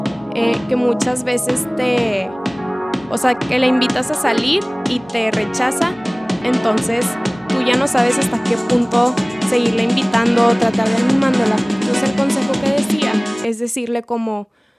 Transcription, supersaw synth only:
0, 0, Header, 1, 2, 480
1, 0, Start_track
1, 0, Tempo, 480000
1, 57, Time_signature, 4, 2, 24, 8
1, 13448, End_track
2, 0, Start_track
2, 0, Title_t, "Supersaw synth"
2, 0, Program_c, 0, 81
2, 0, Note_on_c, 0, 49, 76
2, 0, Note_on_c, 0, 52, 85
2, 0, Note_on_c, 0, 56, 70
2, 0, Note_on_c, 0, 75, 69
2, 1938, Note_off_c, 0, 49, 0
2, 1938, Note_off_c, 0, 75, 0
2, 1939, Note_off_c, 0, 52, 0
2, 1939, Note_off_c, 0, 56, 0
2, 1971, Note_on_c, 0, 58, 72
2, 1971, Note_on_c, 0, 68, 87
2, 1972, Note_on_c, 0, 42, 81
2, 1973, Note_on_c, 0, 54, 69
2, 5776, Note_off_c, 0, 42, 0
2, 5776, Note_off_c, 0, 58, 0
2, 5776, Note_off_c, 0, 68, 0
2, 5777, Note_off_c, 0, 54, 0
2, 5817, Note_on_c, 0, 39, 80
2, 5817, Note_on_c, 0, 51, 70
2, 5817, Note_on_c, 0, 57, 71
2, 5817, Note_on_c, 0, 66, 92
2, 9618, Note_off_c, 0, 39, 0
2, 9619, Note_off_c, 0, 51, 0
2, 9619, Note_off_c, 0, 57, 0
2, 9619, Note_off_c, 0, 66, 0
2, 9654, Note_on_c, 0, 47, 83
2, 9654, Note_on_c, 0, 63, 92
2, 9655, Note_on_c, 0, 54, 76
2, 9655, Note_on_c, 0, 56, 76
2, 13448, Note_off_c, 0, 47, 0
2, 13448, Note_off_c, 0, 54, 0
2, 13448, Note_off_c, 0, 56, 0
2, 13448, Note_off_c, 0, 63, 0
2, 13448, End_track
0, 0, End_of_file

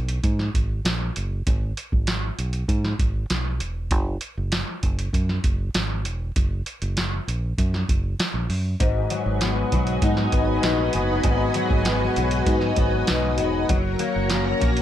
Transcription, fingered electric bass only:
0, 0, Header, 1, 2, 480
1, 0, Start_track
1, 0, Key_signature, 5, "minor"
1, 0, Tempo, 611621
1, 1151, Time_signature, 4, 2, 24, 8
1, 11629, End_track
2, 0, Start_track
2, 0, Title_t, "Fingered electric bass"
2, 0, Program_c, 0, 33
2, 0, Note_on_c, 0, 35, 90
2, 142, Note_off_c, 0, 35, 0
2, 185, Note_on_c, 0, 44, 103
2, 379, Note_off_c, 0, 44, 0
2, 429, Note_on_c, 0, 32, 81
2, 622, Note_off_c, 0, 32, 0
2, 665, Note_on_c, 0, 34, 90
2, 859, Note_off_c, 0, 34, 0
2, 915, Note_on_c, 0, 30, 89
2, 1105, Note_off_c, 0, 30, 0
2, 1154, Note_on_c, 0, 32, 107
2, 1344, Note_off_c, 0, 32, 0
2, 1512, Note_on_c, 0, 32, 84
2, 1799, Note_off_c, 0, 32, 0
2, 1871, Note_on_c, 0, 35, 86
2, 2063, Note_off_c, 0, 35, 0
2, 2107, Note_on_c, 0, 44, 100
2, 2300, Note_off_c, 0, 44, 0
2, 2347, Note_on_c, 0, 32, 80
2, 2540, Note_off_c, 0, 32, 0
2, 2592, Note_on_c, 0, 35, 89
2, 2833, Note_off_c, 0, 35, 0
2, 2833, Note_on_c, 0, 28, 89
2, 3071, Note_off_c, 0, 28, 0
2, 3071, Note_on_c, 0, 30, 86
2, 3262, Note_off_c, 0, 30, 0
2, 3433, Note_on_c, 0, 30, 82
2, 3624, Note_off_c, 0, 30, 0
2, 3790, Note_on_c, 0, 30, 90
2, 3982, Note_off_c, 0, 30, 0
2, 4028, Note_on_c, 0, 42, 97
2, 4221, Note_off_c, 0, 42, 0
2, 4267, Note_on_c, 0, 30, 97
2, 4460, Note_off_c, 0, 30, 0
2, 4509, Note_on_c, 0, 32, 82
2, 4749, Note_off_c, 0, 32, 0
2, 4749, Note_on_c, 0, 28, 84
2, 4941, Note_off_c, 0, 28, 0
2, 4994, Note_on_c, 0, 30, 90
2, 5184, Note_off_c, 0, 30, 0
2, 5351, Note_on_c, 0, 30, 85
2, 5639, Note_off_c, 0, 30, 0
2, 5710, Note_on_c, 0, 34, 87
2, 5902, Note_off_c, 0, 34, 0
2, 5952, Note_on_c, 0, 42, 98
2, 6143, Note_off_c, 0, 42, 0
2, 6192, Note_on_c, 0, 30, 81
2, 6383, Note_off_c, 0, 30, 0
2, 6544, Note_on_c, 0, 34, 87
2, 6642, Note_off_c, 0, 34, 0
2, 6666, Note_on_c, 0, 42, 82
2, 6860, Note_off_c, 0, 42, 0
2, 6908, Note_on_c, 0, 32, 102
2, 7101, Note_off_c, 0, 32, 0
2, 7267, Note_on_c, 0, 32, 87
2, 7556, Note_off_c, 0, 32, 0
2, 7634, Note_on_c, 0, 35, 87
2, 7824, Note_off_c, 0, 35, 0
2, 7863, Note_on_c, 0, 44, 109
2, 8058, Note_off_c, 0, 44, 0
2, 8103, Note_on_c, 0, 32, 81
2, 8298, Note_off_c, 0, 32, 0
2, 8346, Note_on_c, 0, 34, 89
2, 8540, Note_off_c, 0, 34, 0
2, 8592, Note_on_c, 0, 30, 88
2, 8783, Note_off_c, 0, 30, 0
2, 8823, Note_on_c, 0, 32, 103
2, 9018, Note_off_c, 0, 32, 0
2, 9184, Note_on_c, 0, 32, 83
2, 9474, Note_off_c, 0, 32, 0
2, 9548, Note_on_c, 0, 35, 87
2, 9741, Note_off_c, 0, 35, 0
2, 9781, Note_on_c, 0, 44, 105
2, 9977, Note_off_c, 0, 44, 0
2, 10023, Note_on_c, 0, 32, 80
2, 10218, Note_off_c, 0, 32, 0
2, 10278, Note_on_c, 0, 35, 89
2, 10512, Note_off_c, 0, 35, 0
2, 10512, Note_on_c, 0, 28, 88
2, 10703, Note_off_c, 0, 28, 0
2, 10749, Note_on_c, 0, 30, 106
2, 10942, Note_off_c, 0, 30, 0
2, 11112, Note_on_c, 0, 30, 90
2, 11399, Note_off_c, 0, 30, 0
2, 11475, Note_on_c, 0, 34, 83
2, 11629, Note_off_c, 0, 34, 0
2, 11629, End_track
0, 0, End_of_file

